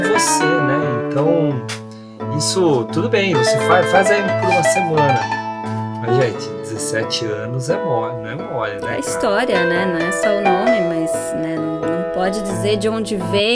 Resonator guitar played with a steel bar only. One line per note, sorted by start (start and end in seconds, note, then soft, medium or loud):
0.04 0.13 A4 medium
0.15 0.26 E4 medium
0.27 0.36 D#4 medium
0.40 1.05 F#4 loud
3.35 3.49 A4 medium
3.46 3.56 E5 medium
3.61 3.73 C5 medium
3.71 3.80 A4 medium
3.82 4.01 C5 medium
3.95 4.01 G5 medium
4.05 4.19 E5 medium
4.17 4.26 C5 medium
4.28 4.41 E5 medium
4.42 4.50 A5 medium
4.51 4.70 G5 medium
4.64 4.70 E5 medium
4.75 4.88 G5 medium
4.97 5.08 A5 medium
5.09 5.18 G5 medium
5.21 5.30 A5 medium
5.31 6.94 A5 loud
9.55 9.99 C5 loud
10.00 10.22 D5 medium
10.23 10.45 E5 medium
10.45 10.68 G5 medium
10.66 12.70 E5 medium